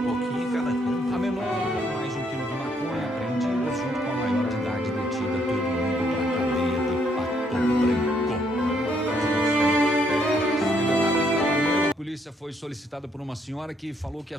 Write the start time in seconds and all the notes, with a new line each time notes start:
Already playing: G2 D3 B3 G4 B4
0.05 B3
0.33 G4
0.59 G4 B4
0.86 G4
1.13 B3
1.38 A2 F#4 F#5
1.63 A3
1.77 E4 E5
1.90 C5
2.15 A4
2.39 C5
2.53 D4 D5
2.65 A3
2.89 G#2 C4 E4 C5
3.18 B3
3.28 B3 B4
3.44 D5
3.65 D4 B4 D5
3.86 C4 C5
3.94 D5
4.05 D4 D5
4.17 B3
4.25 B3 B4
4.43 A2 C4 A4 C5
4.69 A3
4.85 G4
4.96 C5
5.20 F#4 A4
5.48 C5
5.59 E4
5.74 A3
5.99 E3 A4
6.26 A3
6.39 G4
6.52 C5
6.77 F#4 A4
7.05 C5
7.15 E4
7.29 A3
7.52 D2 B3 F#4 B4
7.81 A3
7.90 A3 A4
8.07 C5
8.30 A4
8.48 B3 B4
8.58 C5
8.69 C4 C5
8.86 A3 D#4 D#5
9.07 A2 D4 B4 D5
9.34 A3
9.45 A4
9.60 C5
9.82 F#4 A4
10.10 C5
10.20 D#4 D#5
10.35 A3
10.40 D4 D5
10.59 G2 E4 G4 E5
10.88 B3
11.15 B4
11.37 D4 G4 A4 D5
11.66 B4
11.77 G4